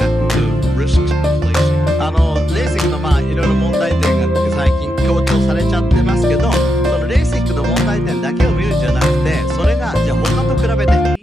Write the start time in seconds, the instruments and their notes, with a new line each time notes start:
Already playing: upright piano C5
0.00 fingered electric bass A1, steel-string acoustic guitar F3 C4 D4 A4, five-string banjo C5, tambourine
0.18 steel-string acoustic guitar F3 C4 D4 A4
0.31 steel-string acoustic guitar A2 D3 F3 C4 D4 A4, clap, tambourine
0.62 fingered electric bass C2, steel-string acoustic guitar F3 C4 D4 A4, tambourine
0.92 fingered electric bass D2, steel-string acoustic guitar D3 F3 D4 F4 A4, kick, tambourine
1.11 five-string banjo C5
1.24 upright piano D5, tambourine
1.26 tambourine
1.41 fingered electric bass E2, steel-string acoustic guitar D4 F4 A4, five-string banjo D5
1.55 steel-string acoustic guitar D3 D4 F4 A4, upright piano C5, five-string banjo D5, clap, tambourine
1.86 steel-string acoustic guitar F3 D4 F4 A4, five-string banjo C5, upright piano D5, tambourine
2.04 steel-string acoustic guitar D4 F4 A4
2.16 fingered electric bass D2, kick, tambourine
2.36 steel-string acoustic guitar D4 F4 A4, five-string banjo D5
2.48 steel-string acoustic guitar F3 D4 F4, tambourine
2.52 steel-string acoustic guitar A4
2.65 steel-string acoustic guitar D4 F4 A4, five-string banjo C5
2.80 steel-string acoustic guitar D3 F3 D4 F4 A4, clap, tambourine
3.10 fingered electric bass C2, steel-string acoustic guitar G3 C4 E4, kick, tambourine
3.15 steel-string acoustic guitar C5
3.41 steel-string acoustic guitar C3 G3 C4 E4 C5, five-string banjo C5, tambourine
3.73 upright piano D5, tambourine
3.90 fingered electric bass E2, steel-string acoustic guitar C4 E4 C5, five-string banjo D5
4.04 steel-string acoustic guitar C3 G3 C4 E4 C5, upright piano C5, five-string banjo C5, clap, tambourine
4.35 steel-string acoustic guitar G3 C4 E4, upright piano C5, tambourine
4.39 steel-string acoustic guitar C5
4.52 five-string banjo A4
4.66 kick, tambourine
4.84 steel-string acoustic guitar C4 E4 C5
4.98 fingered electric bass C2, steel-string acoustic guitar G3 C4 E4 C5, five-string banjo C5, tambourine
5.15 steel-string acoustic guitar C4 E4 C5
5.28 steel-string acoustic guitar C3 G3 C4 E4 C5, clap, tambourine
5.59 fingered electric bass A1, steel-string acoustic guitar G3 C4 E4 C5, tambourine
5.90 fingered electric bass A#1, steel-string acoustic guitar A#2 D3 F3 A#3 F4 A#4, kick, tambourine
6.09 five-string banjo C5
6.22 upright piano D5, tambourine
6.24 tambourine
6.39 fingered electric bass C2, steel-string acoustic guitar F3 A#3 F4 A#4, five-string banjo D5
6.53 steel-string acoustic guitar A#2 D3 F3 A#3 F4 A#4, upright piano C5, five-string banjo D5, clap, tambourine
6.83 steel-string acoustic guitar F3 A#3 F4 A#4, five-string banjo C5, upright piano D5, tambourine
7.15 fingered electric bass A#1, kick, tambourine
7.32 steel-string acoustic guitar F3 A#3 F4 A#4, five-string banjo D5
7.45 steel-string acoustic guitar F3 A#3 F4 A#4, tambourine
7.63 steel-string acoustic guitar F3 A#3 F4 A#4, five-string banjo C5
7.77 steel-string acoustic guitar A#2 D3 F3 A#3 F4 A#4, clap, tambourine
8.07 steel-string acoustic guitar F3 A#3 F4 A#4, tambourine
8.39 fingered electric bass A1, steel-string acoustic guitar A2 D3 F3 C4 D4 C5, five-string banjo C5, kick, tambourine
8.71 upright piano D5, tambourine
8.73 tambourine
8.88 fingered electric bass C2, steel-string acoustic guitar F3 C4 D4 C5, five-string banjo D5
9.01 steel-string acoustic guitar A2 D3 F3 C4 D4 C5, five-string banjo C5, upright piano C5, clap, tambourine
9.33 steel-string acoustic guitar F3 C4 D4 C5, tambourine
9.50 steel-string acoustic guitar F3 C4 D4 C5, five-string banjo A4
9.64 upright piano D5, kick, tambourine
9.80 steel-string acoustic guitar F3 C4 D4 C5
9.94 fingered electric bass A1, steel-string acoustic guitar F3 C4 D4 C5, upright piano C5, five-string banjo C5, tambourine
10.12 steel-string acoustic guitar F3 C4 D4 C5
10.26 steel-string acoustic guitar A2 D3 F3 C4 D4 C5, clap, tambourine
10.57 fingered electric bass C2, steel-string acoustic guitar F3 C4 D4 C5, tambourine
10.88 fingered electric bass D2, steel-string acoustic guitar D3 A3 D4 F4 A4, upright piano F5, kick, tambourine
11.05 five-string banjo C5